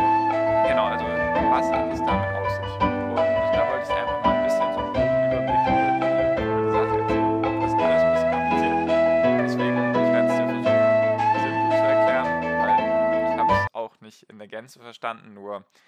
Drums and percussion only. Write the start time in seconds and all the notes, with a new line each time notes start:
0.31 bombo rim
0.48 bombo low
0.66 bombo low
1.02 bombo low
1.21 bombo low
1.38 bombo low
1.74 bombo rim, bombo low
1.92 bombo low
2.10 bombo low
2.45 bombo low
2.63 bombo low
2.81 bombo low
3.17 bombo rim
3.35 bombo low
3.53 bombo low
3.89 bombo low
4.06 bombo low
4.25 bombo low
4.77 bombo low
4.95 bombo low
5.31 bombo low
5.49 bombo low
5.67 bombo low
6.02 bombo rim
6.19 bombo low
6.37 bombo low
6.72 bombo low
6.90 bombo low
7.08 bombo low
7.44 bombo rim, bombo low
7.62 bombo low
13.49 bombo low